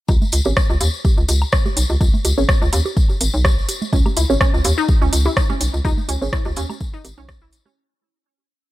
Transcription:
0.08 C#2, kick, tambourine, high conga, high woodblock
0.22 tambourine, low conga
0.32 C#2, open hi-hat, tambourine
0.45 G#1 C#4 G#4 C#5, tambourine, high conga
0.56 kick, cross-stick, tambourine
0.70 C#2, tambourine, high conga
0.81 D#2, open hi-hat, tambourine
0.94 tambourine
1.05 kick, tambourine, high conga
1.18 C#2, tambourine
1.28 C#2, open hi-hat, tambourine, high conga
1.42 high woodblock
1.52 kick, cross-stick, tambourine
1.66 tambourine, high conga, low conga
1.77 B1, open hi-hat, tambourine
1.90 C#2, tambourine, high conga
2.01 C#2, kick, tambourine
2.14 tambourine, low conga
2.25 C#2, open hi-hat, tambourine, high conga
2.38 G#1 C#4 G#4 C#5, tambourine
2.49 kick, cross-stick, tambourine, high conga
2.62 C#2, tambourine
2.73 D#2, open hi-hat, tambourine, high woodblock
2.86 tambourine, high conga
2.97 kick, tambourine
3.09 tambourine, high conga
3.21 G#1, open hi-hat, tambourine
3.34 B1, tambourine
3.45 kick, cross-stick, tambourine, high conga
3.58 G#1, tambourine
3.69 open hi-hat, tambourine, high conga
3.82 tambourine, low conga
3.93 C#2 C#4, kick, tambourine
4.06 tambourine, high conga, low conga, high woodblock
4.17 C#2 E4, open hi-hat, tambourine
4.30 G#1 C#4 G#4 C#5, tambourine, high conga
4.41 C#4, kick, cross-stick, tambourine
4.54 C#2, tambourine
4.64 D#2, open hi-hat, tambourine, high conga
4.78 D#4, tambourine
4.88 kick, tambourine, high conga
5.02 C#2 C#4, tambourine
5.13 C#2, open hi-hat, tambourine
5.25 E4, tambourine, high conga
5.37 kick, cross-stick, tambourine, high woodblock
5.50 C#4, tambourine, high conga, low conga
5.61 B1, open hi-hat, tambourine
5.74 C#2, tambourine
5.85 C#2 D#4, kick, tambourine, high conga
5.98 tambourine, low conga
6.09 C#2 C#4, open hi-hat, tambourine, high conga
6.22 G#1 C#4 G#4 C#5, tambourine
6.33 E4, kick, cross-stick, tambourine
6.45 C#2, tambourine, high conga
6.56 D#2 C#4, open hi-hat, tambourine
6.70 tambourine, high conga, low conga, high woodblock
6.80 kick, tambourine
6.94 D#4, tambourine
7.05 G#1, open hi-hat, tambourine, high conga
7.17 B1 C#4, tambourine
7.29 kick, cross-stick, tambourine, high conga
7.41 E4, tambourine
7.53 G#1, open hi-hat, tambourine
7.66 C#4, high conga, low conga

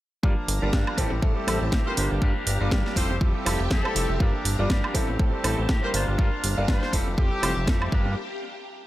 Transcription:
0.23 G2 F3 G3 A#3 D4 F4 G4 A#4 F5 A#5, kick
0.48 G1, open hi-hat
0.62 G1 G3 A#3 D4 F4 D5
0.73 G2 F3 A#3 D4, kick, snare
0.87 high woodblock
0.97 A1 E3 G3 A3 C4 E4 G4 A4 C5 A5, kick, open hi-hat
1.12 A1 A3 C4 G4
1.22 A2 G3 A3 C4 E4 A4, kick
1.36 A3 C4 G4
1.47 A1 E3 G3 A3 C4 E4 G4 A4, open hi-hat, high woodblock
1.62 A1
1.72 A2 E3 A3 C4 G4, kick, snare
1.86 G3 A#3 D4 F4 A#4 C5
1.97 G1 F3 A#3 D4 G4 C5 F5 A#5, open hi-hat
2.11 G1 A#3 D4 G4
2.22 G2 F3 G3 A#3 D4 F4 G4 A#4, kick
2.47 G1, open hi-hat
2.60 G1 G3 A#3 D4 F4 D5
2.71 G2 F3 A#3 D4 G4, kick, snare
2.86 snare
2.96 F1 E3 G3 A3 C4 E4 F4 G4 A4 C5 E5 A5, kick, open hi-hat
3.10 F1 A3 C4 G4
3.21 F2 G3 C4 E4 F4 A4, kick
3.35 A3 C4 G4
3.46 F1 E3 G3 A3 C4 E4 F4 G4 A4, open hi-hat, high woodblock
3.60 F1 A3 C4 G4
3.71 F2 E3 A3 C4 G4 A4, kick, snare
3.84 G3 C4 E4 A4, high woodblock
3.95 F1 E3 A3 C4 G4, open hi-hat
4.09 F1 A3 C4 G4
4.20 G2 F3 G3 A#3 D4 F4 G4 A#4 F5 A#5, kick
4.45 G1, open hi-hat
4.59 G1 G3 A#3 D4 F4 D5
4.70 G2 F3 A#3 D4 G4, kick, snare
4.84 high woodblock
4.94 A1 E3 G3 A3 C4 E4 G4 A4 C5 A5, kick, open hi-hat
5.09 A1
5.19 A2 G3 A3 C4 E4 A4, kick
5.33 A3 C4 G4
5.43 A1 E3 G3 A3 C4 E4 G4 A4, open hi-hat, high woodblock
5.58 A1
5.69 A2 E3 A3 C4 G4, kick, snare
5.83 G3 A#3 D4 F4 A#4 C5
5.94 G1 A#3 D4 F4 C5 F5 A#5, open hi-hat
6.08 G1 D4 F4
6.18 G2 G3 A#3 D4 F4 A#4, kick
6.44 G1, open hi-hat
6.57 G1 G3 A#3 D4 F4 D5
6.68 G2 A#3 D4 F4 C5, kick, snare
6.83 snare
6.93 F1 E3 G3 A3 C4 E4 F4 G4 A4 E5 A5, kick, open hi-hat
7.07 F1
7.17 F2 G3 C4 E4 F4 G4 A4, kick
7.32 A3 C4 G4
7.42 F1 E3 G3 A3 C4 E4 F4 G4 C5, open hi-hat, high woodblock
7.56 F1 A3 C4 G4
7.67 F2 E3 G3 A3 C4 E4 G4 A4, kick, snare
7.82 high woodblock
7.91 G2 F3 G3 A#3 D4 F4 G4 A#4 F5 A#5, kick

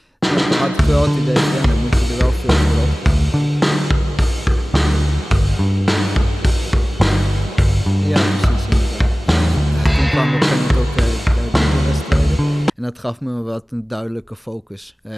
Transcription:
0.23 snare
0.37 snare
0.51 snare
0.79 D2, kick, open hi-hat
1.07 D3
1.36 snare, open hi-hat
1.64 kick
1.93 kick, open hi-hat
2.21 kick
2.49 D2, snare, open hi-hat
3.06 D2, kick, open hi-hat
3.34 D3
3.62 snare, open hi-hat
3.91 kick
4.19 kick, open hi-hat
4.47 kick
4.74 D2, snare, open hi-hat
5.31 G1, kick, open hi-hat
5.59 G2
5.88 snare, open hi-hat
6.16 kick
6.45 kick, open hi-hat
6.73 kick
7.00 G1, snare, open hi-hat
7.58 G1, kick, open hi-hat
7.86 G2
8.16 snare, open hi-hat
8.44 kick
8.72 kick, open hi-hat
9.00 kick
9.28 E2, snare, open hi-hat
9.56 D2
9.85 D2, kick, crash
10.13 D3
10.42 snare, open hi-hat
10.70 kick
10.99 kick, open hi-hat
11.27 kick
11.54 D2, snare, open hi-hat
12.12 D2, kick, open hi-hat
12.39 D3

